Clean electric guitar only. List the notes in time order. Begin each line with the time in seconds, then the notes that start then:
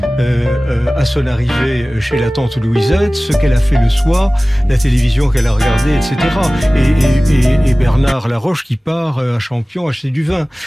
1.49 D3 A#3 C4 F4
5.61 F3 A#3 D4 G4
6.18 D3 F3 A#3
6.22 A4
8.07 F3 A#3 D4